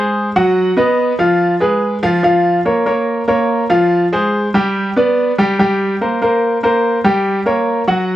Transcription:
0.00 0.28 G#3 medium
0.00 0.28 G#4 medium
0.00 0.28 C5 medium
0.36 0.70 F#3 medium
0.36 0.70 F#4 medium
0.36 0.70 F#5 medium
0.77 1.11 B3 medium
0.77 1.12 B4 medium
0.77 1.12 D#5 medium
1.19 1.53 F3 medium
1.19 1.53 F4 medium
1.19 1.53 F5 medium
1.60 1.95 G#3 medium
1.60 1.95 G#4 medium
1.60 1.95 B4 medium
2.03 2.20 F3 medium
2.03 2.20 F4 medium
2.03 2.20 F5 medium
2.23 2.58 F3 medium
2.23 2.58 F4 medium
2.23 2.58 F5 medium
2.65 2.83 A#3 medium
2.65 2.83 A#4 medium
2.65 2.83 C#5 medium
2.86 3.20 A#3 medium
2.86 3.21 A#4 medium
2.86 3.21 C#5 medium
3.28 3.62 A#3 medium
3.28 3.62 A#4 medium
3.28 3.63 C#5 medium
3.70 4.04 F3 medium
3.70 4.04 F4 medium
3.70 4.04 F5 medium
4.13 4.47 G#3 medium
4.13 4.47 G#4 medium
4.13 4.47 C5 medium
4.54 4.88 G3 medium
4.54 4.89 G4 medium
4.54 4.89 G5 medium
4.96 5.30 B3 medium
4.96 5.31 B4 medium
4.96 5.31 D5 medium
5.38 5.55 G3 medium
5.38 5.55 G4 medium
5.38 5.56 G5 medium
5.59 5.93 G3 medium
5.59 5.93 G4 medium
5.59 5.94 G5 medium
6.01 6.18 A#3 medium
6.01 6.18 A#4 medium
6.01 6.18 C5 medium
6.22 6.56 A#3 medium
6.22 6.56 A#4 medium
6.22 6.56 C5 medium
6.63 6.97 A#3 medium
6.63 6.97 A#4 medium
6.63 6.98 C5 medium
7.04 7.39 G3 medium
7.04 7.39 G4 medium
7.04 7.39 G5 medium
7.46 7.80 A#3 medium
7.46 7.81 A#4 medium
7.46 7.81 C#5 medium
7.87 8.16 F#3 medium
7.87 8.16 F#4 medium
7.87 8.16 F#5 medium

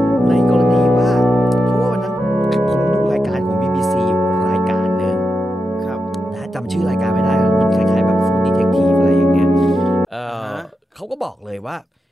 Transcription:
0.00 0.16 A1 medium
0.00 0.17 F#3 medium
0.00 0.19 C#4 medium
0.00 0.16 A4 medium
0.00 0.14 C#5 soft
0.17 2.00 B1 medium
0.17 2.20 F#3 medium
0.17 1.89 B3 medium
0.17 1.17 G#4 medium
0.17 2.20 D5 soft
1.15 2.19 A4 soft
2.17 3.27 C#2 soft
2.17 3.09 F3 soft
2.17 3.28 G#3 medium
2.17 3.10 B4 soft
2.17 3.08 C#5 soft
3.25 6.32 F#2 soft
3.25 4.28 F#3 soft
3.25 6.11 F#3 medium
3.25 6.28 A4 soft
3.25 6.28 C#5 soft
4.42 5.00 A3 soft
4.99 5.57 B3 soft
5.55 6.09 A3 soft
6.10 6.63 G#3 soft
6.64 8.75 F#2 soft
6.64 7.17 F#3 soft
6.64 8.74 A3 medium
6.64 7.66 A4 soft
6.64 8.69 C#5 soft
7.16 7.69 D3 soft
7.68 8.23 E3 medium
7.68 8.75 A4 soft
8.21 8.75 F#3 medium
8.73 9.77 F2 medium
8.73 9.76 G#3 soft
8.73 9.74 C#4 medium
8.73 9.78 G#4 medium
8.73 9.74 C#5 soft
9.75 10.05 F#2 soft
9.75 10.05 F#3 medium
9.75 10.05 B3 medium
9.75 10.05 A4 medium
9.75 10.05 C#5 soft

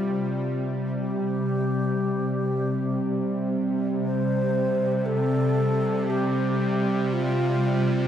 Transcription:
0.00 8.08 C3 medium
0.00 8.08 G3 medium
0.00 0.74 F4 medium
1.00 3.49 G4 medium
4.05 5.07 C5 medium
5.06 6.11 A4 loud
6.10 7.15 G4 medium
7.13 8.08 F4 medium

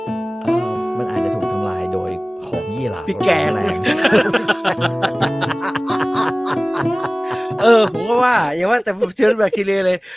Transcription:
0.00 0.47 A4 medium
0.07 0.69 F#2 medium
0.07 0.75 A3 soft
0.48 1.41 F#4 loud
0.75 1.37 F#2 medium
0.75 3.43 A3 soft
1.16 1.32 E4 medium
1.40 2.03 F#2 medium
1.40 2.50 F#4 medium
2.08 2.71 F#2 medium
2.53 3.19 A4 medium
2.77 3.39 F#2 medium
3.20 4.54 F#4 medium
3.43 4.06 F#2 medium
3.43 5.46 A3 soft
3.88 5.49 E4 medium
4.11 4.74 F#2 medium
4.77 5.19 B2 medium
5.14 5.21 G#4 medium
5.20 5.45 C#3 medium
5.20 5.89 A4 medium
5.46 6.09 D3 medium
5.46 6.15 C#4 soft
5.90 6.84 F#4 medium
6.14 6.77 D3 medium
6.14 8.18 C#4 soft
6.56 7.51 E4 medium
6.82 7.45 D3 medium
6.82 7.92 F#4 medium
7.50 8.13 D3 medium
7.94 8.24 A4 medium
8.18 8.24 D3 medium
8.18 8.24 C#4 soft

